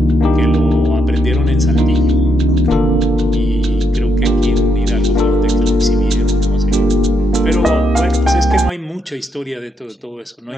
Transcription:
Already playing: C2 C3 D#3 A#3 D4 D#4 F4 D5
0.09 shaker
0.21 A#3 C4 D4 D#4, shaker
0.25 G4
0.54 shaker
0.71 shaker
0.85 shaker
1.16 shaker
1.33 shaker
1.47 shaker
1.75 A#3 D4 D#4, shaker
1.79 F4
1.95 shaker
2.09 shaker
2.40 shaker
2.57 shaker
2.68 G1 G3 A#3 D4 F4 A4, shaker
2.72 A4
3.01 shaker
3.19 shaker
3.33 shaker
3.64 shaker
3.81 shaker
3.95 shaker
4.23 A#3 D4 F4, shaker
4.27 G4
4.43 shaker
4.56 shaker
4.87 shaker
5.04 shaker
5.16 A#3 D4 F4, shaker
5.20 A4
5.49 shaker
5.66 shaker
5.80 shaker
6.11 shaker
6.28 shaker
6.42 shaker
6.71 A#3 D4 F4 G4, shaker
6.90 shaker
7.04 shaker
7.33 A#3 D4 F4 A4, shaker
7.52 shaker
7.63 C2 C3 D#3 A#3 C4 D#4 C5 D#5, shaker
7.67 G4
7.95 F5, shaker
8.14 shaker
8.26 G5, shaker
8.51 G#5
8.57 G5, shaker

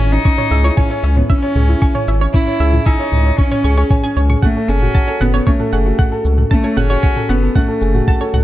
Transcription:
Already playing: C#4 E4 G#4 G#5
0.00 G#1 C#5
0.12 D#4 C#5
0.25 C#4 C#6, kick, shaker
0.38 C#5, mid tom
0.51 C#2 G#4 E5, shaker
0.64 E4 C#5
0.70 D#4
0.77 C#4 C#5 G#5, kick, mid tom
0.90 C#5, shaker
1.03 C#2 C#5 E5, shaker
1.16 B3 C#5, mid tom
1.29 C#4 E5, kick, shaker
1.42 C#5
1.55 C#2 G#4, mid tom, shaker
1.69 E4
1.82 G#5 C#6, kick, shaker
1.95 C#5, mid tom
2.08 G#1 C#5 E5, shaker
2.21 C#5
2.33 C#4 E4 C#5, kick, mid tom, shaker
2.47 C#5
2.60 C#2 G#4 E5, shaker
2.73 E4, mid tom, shaker
2.86 D#4 E5 G#5, kick
2.99 C#5, shaker
3.12 C#2 C#5, mid tom, shaker
3.25 C#5
3.37 C#4 C#6, kick, shaker
3.51 C#5, mid tom
3.64 C#2 G#4 C#6, shaker
3.77 G#4 C#5, shaker
3.90 C#5 G#5, kick, mid tom, shaker
4.04 C#4 G#5
4.16 C#2 C#4 C#5, shaker
4.30 G#4 C#6, mid tom
4.42 A3 C#4 F#5, kick, mid tom, shaker
4.56 A4
4.68 F#1 C#4 G#4, shaker
4.82 F#4, mid tom
4.95 F#5 A5, kick
5.08 A4 C#5, shaker
5.21 F#1 B3 A4 F#5, mid tom, shaker
5.34 A4 C#5
5.47 A3 C#4 C#5, kick, shaker
5.60 A4, mid tom
5.73 F#1 G#4 F#5, shaker
5.86 F#4
5.99 F#5, kick, mid tom, shaker
6.12 A4
6.25 C#2 A4, shaker
6.38 A4, mid tom
6.51 A3 C#4 A5, kick, shaker
6.64 A4 C#5
6.77 F#1 C#4 G#4 F#5, mid tom, shaker
6.90 F#4 C#5, shaker
7.03 C#5 F#5, kick
7.16 A4, mid tom, shaker
7.29 F#1 B3 A4 F#5, shaker
7.42 A4
7.55 A3 C#4 F#5, kick, mid tom, shaker
7.68 A4
7.81 F#1 G#4, shaker
7.94 F#4, mid tom, shaker
8.08 F#5 A5, kick, shaker
8.20 A4 C#5
8.34 C#2 A4 F#5, mid tom, shaker

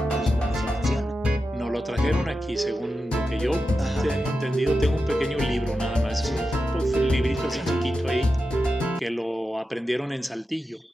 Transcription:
Already playing: D2 D3 A3
0.10 A3 C4 F4 A4 C5 F5, pandeiro, tamborim, maracas
0.26 A1 A2 G3, pandeiro, maracas, surdo
0.41 A4 C5 F5, pandeiro, tamborim, maracas
0.54 A3 C4 D4 F4 A4 C5 F5, pandeiro
0.67 A1 A4 C5 F5, pandeiro, tamborim, maracas
0.77 A#3
0.83 C#2 G#3 B3 C#4 G#4 B4 C#5, surdo
1.24 C#2 G#3 B3 C#4 G#4 B4 C#5, surdo
1.41 G3
1.97 C#2 F3 G#3 B3 C#4 G#4 B4 C#5, surdo
2.12 C#2 G#3 B3 C#4 G#4 B4 C#5, surdo
2.25 F3
2.55 G3 G#4
2.83 F3 A4
3.11 C2 C3 G3 A3 E4 A4 C5 E5, pandeiro, maracas, surdo
3.26 A4 C5 E5, pandeiro, maracas
3.39 B4, muted cavaquinho stroke, pandeiro, maracas
3.52 G3 A3 E4 A4 C5 E5, pandeiro, maracas
3.68 G2 C5, pandeiro, maracas, surdo
3.83 A4 C5 E5, pandeiro, maracas
3.96 G3 A3 E4 A4 C5 E5, pandeiro, surdo
4.09 G2 A4 C5 E5, pandeiro, maracas
4.24 C3 G3 A3 E4 A4 C5 E5, pandeiro, maracas, surdo
4.40 pandeiro, maracas
4.53 G4, muted cavaquinho stroke, pandeiro, maracas
4.66 C2 G3 A3 E4 G4 A4 C5 E5, pandeiro, maracas
4.82 D2 G2 A4, pandeiro, maracas, surdo
4.97 A4 C5 E5, pandeiro, maracas
5.09 G3 A3 E4 A4 A#4 C5 E5, pandeiro, maracas
5.22 A4 C5 E5, pandeiro, maracas
5.38 G1 G3 A#3 D4 F4 A4 A#4 F5 G5, pandeiro, maracas, surdo
5.53 A#4 F5 G5, pandeiro, maracas
5.66 C5, muted cavaquinho stroke, pandeiro
5.80 A#3 F4 A4 A#4 F5 G5, pandeiro, maracas
5.95 D2 D3 D5, pandeiro, maracas, surdo
6.10 A#4 F5 G5, pandeiro, maracas
6.23 A#3 D4 F4 A4 A#4 F5 G5, pandeiro, surdo
6.37 A#1 A#4 F5 G5, pandeiro, maracas
6.52 C2 C3 A#3 E4 A4 A#4 C5 E5, pandeiro, maracas, surdo
6.67 pandeiro, maracas
6.80 G4, muted cavaquinho stroke, pandeiro, maracas
6.93 C2 A#3 E4 G4 A4 A#4 C5 E5, pandeiro, maracas
7.10 E2 G2, pandeiro, maracas, surdo
7.24 A#4 C5 E5, pandeiro, maracas
7.36 A#3 E4 A4 A#4 C5 E5, pandeiro
7.50 A#4 C5 E5, pandeiro, maracas
7.66 F2 F3 C4 E4 F4 A4 C5 F5, pandeiro, maracas, surdo
7.81 A4 C5 F5, pandeiro, maracas
7.94 A4, muted cavaquinho stroke, pandeiro, maracas
8.07 C4 E4 A4 C5 F5, pandeiro, maracas
8.23 C2 C3, pandeiro, maracas, surdo
8.38 A4 C5 F5, pandeiro, maracas
8.51 C4 E4 G4 A4 C5 F5, pandeiro, maracas, surdo
8.64 C2 A4 C5 F5, pandeiro, maracas
8.80 F3 C4 E4 A4 C5 F5, pandeiro, maracas, surdo
8.95 pandeiro, maracas

